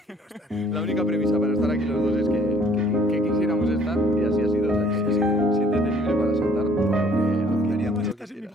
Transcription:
0.50 0.86 G#2 soft
0.88 1.20 G#3 soft
0.88 1.20 C4 soft
0.88 1.20 D#4 soft
1.23 1.54 G#3 soft
1.23 1.55 C4 soft
1.23 1.55 D#4 soft
1.58 1.92 D#2 soft
1.93 2.24 G#3 soft
1.93 2.24 C4 soft
1.93 2.25 D#4 soft
2.27 2.57 G#3 soft
2.27 2.57 C4 soft
2.27 2.57 D#4 soft
2.60 2.93 G#2 soft
2.93 3.24 G#3 soft
2.93 3.24 C4 soft
2.93 3.25 D#4 soft
3.29 3.58 G#3 soft
3.29 3.58 C4 soft
3.29 3.58 D#4 soft
3.60 3.92 D#2 soft
3.95 4.27 G#3 soft
3.95 4.27 C4 soft
3.95 4.27 D#4 soft
4.31 4.65 G#3 soft
4.31 4.65 C4 soft
4.31 4.65 D#4 soft
4.69 5.04 G#2 soft
4.69 5.22 D#5 soft
5.06 5.37 G#3 soft
5.06 5.37 C4 soft
5.06 5.37 D#4 soft
5.22 5.39 G5 soft
5.38 5.69 G#3 soft
5.38 5.70 C4 soft
5.38 5.70 D#4 soft
5.38 5.72 F5 soft
5.73 6.06 D#2 soft
5.73 6.06 D#5 soft
6.07 6.39 G#3 soft
6.07 6.39 C4 soft
6.07 6.40 D#4 soft
6.07 6.42 C#5 medium
6.42 6.73 G#3 soft
6.42 6.74 C4 soft
6.42 6.74 D#4 soft
6.42 6.77 C5 soft
6.77 7.10 G2 soft
6.77 6.93 C#5 soft
6.93 8.12 D#5 medium
7.11 7.43 A#3 soft
7.11 7.43 C#4 soft
7.11 7.44 D#4 soft
7.47 7.78 A#3 soft
7.47 7.78 C#4 soft
7.47 7.79 D#4 soft
7.82 8.12 G#2 soft

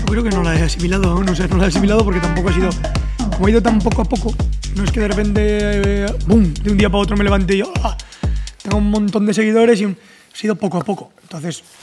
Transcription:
0.07 finger snap medium
0.07 kick loud
0.07 closed hi-hat soft
0.07 shekere medium
0.20 closed hi-hat soft
0.31 0.51 G1 medium
0.31 0.39 G3 loud
0.31 0.39 D4 medium
0.31 0.39 G4 loud
0.31 closed hi-hat loud
0.31 shekere medium
0.44 closed hi-hat soft
0.44 shekere soft
0.56 kick loud
0.56 closed hi-hat medium
0.56 shekere medium
0.68 closed hi-hat soft
0.79 0.90 G1 medium
0.79 closed hi-hat loud
0.79 shekere medium
0.92 1.11 G1 loud
0.92 closed hi-hat soft
0.92 shekere soft
1.03 finger snap medium
1.03 kick loud
1.03 closed hi-hat soft
1.03 shekere medium
1.16 1.23 G3 medium
1.16 1.23 D4 medium
1.16 1.23 G4 medium
1.16 closed hi-hat soft
1.16 shekere soft
1.27 1.47 F1 loud
1.27 closed hi-hat loud
1.27 percussion blips medium
1.27 claves medium
1.27 shekere loud
1.40 closed hi-hat soft
1.40 shekere soft
1.51 kick loud
1.51 closed hi-hat medium
1.51 shekere medium
1.64 closed hi-hat soft
1.64 shekere soft
1.76 1.95 G1 loud
1.76 closed hi-hat medium
1.76 mid tom medium
1.76 percussion blips medium
1.76 shekere medium
1.88 closed hi-hat soft
1.88 shekere soft
1.99 finger snap medium
1.99 kick loud
1.99 closed hi-hat soft
1.99 shekere medium
2.12 2.34 D4 medium
2.12 closed hi-hat soft
2.23 2.43 G1 medium
2.23 2.31 G3 loud
2.23 2.31 D4 medium
2.23 2.31 G4 loud
2.23 closed hi-hat loud
2.23 shekere medium
2.36 closed hi-hat soft
2.36 claves medium
2.36 shekere soft
2.47 2.56 F4 medium
2.47 kick loud
2.47 closed hi-hat soft
2.47 shekere medium
2.60 2.67 F4 medium
2.60 closed hi-hat soft
2.60 mid tom medium
2.71 2.82 G1 medium
2.71 closed hi-hat loud
2.71 shekere medium
2.84 3.03 G1 loud
2.84 closed hi-hat soft
2.84 percussion blips medium
2.84 shekere soft
2.95 finger snap medium
2.95 kick loud
2.95 closed hi-hat medium
2.95 shekere medium
3.19 3.39 G1 loud
3.19 closed hi-hat medium
3.19 mid tom medium
3.19 shekere medium
3.32 closed hi-hat soft
3.32 percussion blips medium
3.32 shekere soft
3.43 kick loud
3.43 closed hi-hat medium
3.43 shekere soft
3.55 closed hi-hat soft
3.55 shekere soft
3.67 3.87 G1 loud
3.67 closed hi-hat medium
3.67 mid tom medium
3.67 percussion blips medium
3.67 claves medium
3.67 shekere medium
3.80 closed hi-hat soft
3.80 shekere soft
3.91 finger snap medium
3.91 kick loud
3.91 closed hi-hat medium
3.91 shekere medium
4.04 closed hi-hat soft
4.15 4.35 G1 medium
4.15 closed hi-hat medium
4.15 shekere medium
4.28 closed hi-hat soft
4.28 shekere soft
4.40 kick loud
4.40 closed hi-hat medium
4.40 shekere medium
4.53 closed hi-hat soft
4.63 4.74 G1 medium
4.63 closed hi-hat medium
4.63 shekere medium
4.76 4.95 G1 loud
4.76 closed hi-hat soft
4.76 shekere soft
4.87 finger snap medium
4.87 kick loud
4.87 closed hi-hat medium
4.87 shekere medium
5.00 closed hi-hat soft
5.00 claves medium
5.11 5.31 G1 medium
5.11 closed hi-hat loud
5.11 percussion blips medium
5.11 shekere medium
5.24 closed hi-hat soft
5.24 shekere soft
5.35 kick loud
5.35 closed hi-hat medium
5.48 closed hi-hat soft
5.59 5.79 G1 loud
5.59 closed hi-hat medium
5.72 closed hi-hat soft
5.83 finger snap medium
5.83 kick loud
5.83 closed hi-hat medium
5.96 closed hi-hat soft
6.07 6.27 G1 medium
6.07 closed hi-hat medium
6.20 closed hi-hat soft
6.32 kick loud
6.32 closed hi-hat medium
6.44 closed hi-hat soft
6.55 6.66 G1 medium
6.55 closed hi-hat medium
6.68 6.87 G1 loud
6.68 closed hi-hat soft
6.79 finger snap medium
6.79 kick loud
6.79 closed hi-hat medium
7.03 7.23 G1 medium
7.03 closed hi-hat medium
7.16 closed hi-hat soft
7.27 kick loud
7.27 closed hi-hat medium
7.40 closed hi-hat soft
7.52 closed hi-hat medium
7.64 closed hi-hat soft
7.75 finger snap medium
7.75 kick loud
7.75 closed hi-hat medium
7.88 closed hi-hat soft
8.00 closed hi-hat medium
8.12 closed hi-hat soft
8.23 kick loud
8.23 closed hi-hat medium
8.36 closed hi-hat soft
8.47 closed hi-hat medium
8.60 closed hi-hat soft
8.71 finger snap medium
8.71 kick loud
8.71 closed hi-hat medium
8.95 closed hi-hat medium
9.08 closed hi-hat soft

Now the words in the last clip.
Yo creo que no la he asimilado aún, o sea, no la he asimilado porque tampoco ha sido, como ha ido tan poco a poco, no es que de repente, eh, ¡boom!, de un día para otro me levanté y yo, ¡ah! tengo un montón de seguidores y ha sido poco a poco. Entonces,